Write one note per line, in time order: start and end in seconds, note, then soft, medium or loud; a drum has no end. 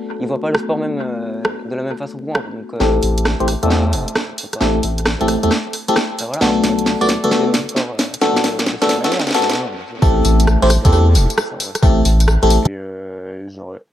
0.00 2.78 A3 medium
0.00 2.78 B3 medium
0.00 2.78 D4 medium
0.00 2.78 F#4 medium
0.00 2.78 A4 medium
0.54 cross-stick loud
1.45 cross-stick loud
2.35 cross-stick loud
2.80 2.99 A1 medium
2.80 3.37 A3 medium
2.80 3.37 C4 medium
2.80 3.37 E4 medium
2.80 3.37 G4 medium
2.80 3.37 A4 medium
2.80 snare soft
3.03 3.34 A1 loud
3.03 open hi-hat loud
3.18 closed hi-hat medium
3.25 cross-stick loud
3.25 snare soft
3.40 3.55 A1 medium
3.40 3.47 A3 medium
3.40 3.47 C4 medium
3.40 3.47 E4 medium
3.40 3.47 G4 medium
3.40 3.47 C5 loud
3.40 closed hi-hat soft
3.48 cross-stick medium
3.48 open hi-hat loud
3.63 3.94 E2 medium
3.63 3.69 A3 medium
3.63 3.69 C4 medium
3.63 3.69 E4 medium
3.63 3.69 G4 medium
3.63 3.69 A4 medium
3.63 closed hi-hat medium
3.70 3.84 A3 medium
3.70 3.84 C4 medium
3.70 3.84 E4 medium
3.70 3.84 G4 medium
3.70 3.84 A4 medium
3.70 snare medium
3.93 4.04 E1 medium
3.93 open hi-hat loud
4.08 closed hi-hat medium
4.15 cross-stick loud
4.15 snare medium
4.38 open hi-hat loud
4.53 cross-stick medium
4.53 closed hi-hat medium
4.60 4.79 A1 loud
4.60 4.79 A3 medium
4.60 4.79 C4 medium
4.60 4.79 E4 medium
4.60 4.79 G4 medium
4.60 4.79 A4 medium
4.60 snare medium
4.83 5.15 A1 loud
4.83 open hi-hat loud
4.98 closed hi-hat medium
5.06 cross-stick loud
5.06 snare medium
5.21 5.36 A1 medium
5.21 5.35 A3 medium
5.21 5.35 C4 medium
5.21 5.35 E4 medium
5.21 5.35 G4 medium
5.21 5.35 A4 medium
5.21 closed hi-hat soft
5.28 cross-stick medium
5.28 open hi-hat loud
5.43 5.49 E2 medium
5.43 5.50 A3 medium
5.43 5.50 C4 medium
5.43 5.50 E4 medium
5.43 5.50 G4 medium
5.43 5.50 A4 medium
5.43 closed hi-hat medium
5.51 cross-stick medium
5.51 snare medium
5.73 open hi-hat loud
5.88 5.95 A3 medium
5.88 5.95 C4 medium
5.88 5.95 E4 medium
5.88 5.95 G4 medium
5.88 5.95 A4 loud
5.88 closed hi-hat medium
5.96 cross-stick loud
5.96 snare medium
6.19 open hi-hat loud
6.34 closed hi-hat medium
6.41 6.60 B1 loud
6.41 6.98 A3 medium
6.41 6.98 B3 medium
6.41 6.98 D4 medium
6.41 6.98 F#4 medium
6.41 6.98 A4 loud
6.41 snare medium
6.64 6.95 B1 loud
6.64 snare medium
6.64 open hi-hat loud
6.79 closed hi-hat medium
6.86 snare medium
7.01 7.16 B1 medium
7.01 7.08 A3 medium
7.01 7.08 B3 medium
7.01 7.08 D4 medium
7.01 7.08 F#4 medium
7.01 7.08 D5 loud
7.01 closed hi-hat soft
7.09 snare medium
7.09 open hi-hat loud
7.24 7.29 F#1 medium
7.24 7.29 A3 medium
7.24 7.29 B3 medium
7.24 7.29 D4 medium
7.24 7.29 F#4 medium
7.24 7.30 A4 loud
7.24 closed hi-hat medium
7.31 7.45 A3 medium
7.31 7.45 B3 medium
7.31 7.45 D4 medium
7.31 7.45 F#4 medium
7.31 7.45 A4 medium
7.31 snare medium
7.54 7.65 F#1 medium
7.54 snare medium
7.54 open hi-hat loud
7.69 closed hi-hat medium
7.76 snare medium
7.99 snare medium
7.99 open hi-hat loud
8.14 closed hi-hat medium
8.21 8.40 B1 loud
8.21 8.40 A3 medium
8.21 8.40 B3 medium
8.21 8.40 D4 medium
8.21 8.40 F#4 medium
8.21 8.40 A4 loud
8.21 snare medium
8.36 snare medium
8.44 8.76 B1 loud
8.44 snare medium
8.44 open hi-hat loud
8.59 snare medium
8.59 closed hi-hat medium
8.67 snare medium
8.82 8.97 B1 medium
8.82 8.96 A3 medium
8.82 8.96 B3 medium
8.82 8.96 D4 medium
8.82 8.96 F#4 medium
8.82 8.96 A4 medium
8.82 snare medium
8.82 closed hi-hat soft
8.89 snare loud
8.89 open hi-hat loud
9.04 9.10 F#1 medium
9.04 9.11 A3 medium
9.04 9.11 B3 medium
9.04 9.11 D4 medium
9.04 9.11 F#4 medium
9.04 9.11 A4 medium
9.04 snare medium
9.04 closed hi-hat medium
9.12 snare loud
9.19 snare medium
9.27 snare medium
9.31 9.48 A3 medium
9.31 9.48 B3 medium
9.31 9.48 D4 medium
9.31 9.48 F#4 medium
9.31 9.48 A4 loud
9.31 snare medium
9.34 snare loud
9.34 open hi-hat loud
9.42 snare medium
9.49 snare medium
9.49 closed hi-hat medium
9.53 snare medium
10.02 10.21 A1 loud
10.02 10.59 A3 medium
10.02 10.59 C4 medium
10.02 10.59 E4 medium
10.02 10.59 G4 medium
10.02 10.59 A4 loud
10.02 kick loud
10.02 tambourine soft
10.25 10.56 A1 loud
10.25 open hi-hat loud
10.25 tambourine medium
10.40 closed hi-hat medium
10.40 tambourine soft
10.47 cross-stick loud
10.47 tambourine soft
10.62 10.77 A1 medium
10.62 10.69 A3 loud
10.62 10.69 C4 medium
10.62 10.69 E4 medium
10.62 10.69 G4 medium
10.62 10.69 C5 loud
10.62 closed hi-hat soft
10.70 cross-stick medium
10.70 open hi-hat loud
10.70 tambourine medium
10.85 11.16 E2 medium
10.85 10.90 A3 medium
10.85 10.90 C4 medium
10.85 10.90 E4 medium
10.85 10.90 G4 medium
10.85 10.90 A4 loud
10.85 kick loud
10.85 closed hi-hat medium
10.85 tambourine soft
10.92 11.06 A3 medium
10.92 11.06 C4 medium
10.92 11.06 E4 medium
10.92 11.06 G4 medium
10.92 11.06 A4 medium
10.92 tambourine soft
11.15 11.26 E1 loud
11.15 open hi-hat loud
11.15 tambourine medium
11.30 closed hi-hat medium
11.30 tambourine soft
11.38 cross-stick loud
11.38 tambourine soft
11.60 open hi-hat loud
11.60 tambourine medium
11.75 cross-stick medium
11.75 closed hi-hat medium
11.75 tambourine soft
11.83 12.01 A1 loud
11.83 12.01 A3 medium
11.83 12.01 C4 medium
11.83 12.01 E4 medium
11.83 12.01 G4 medium
11.83 12.01 A4 loud
11.83 kick loud
11.83 tambourine soft
12.05 12.37 A1 loud
12.05 open hi-hat loud
12.05 tambourine medium
12.20 closed hi-hat medium
12.20 tambourine soft
12.28 cross-stick loud
12.28 tambourine soft
12.43 12.58 A1 medium
12.43 12.57 A3 medium
12.43 12.57 C4 medium
12.43 12.57 E4 medium
12.43 12.57 G4 medium
12.43 12.57 A4 medium
12.43 closed hi-hat soft
12.50 open hi-hat loud
12.50 tambourine medium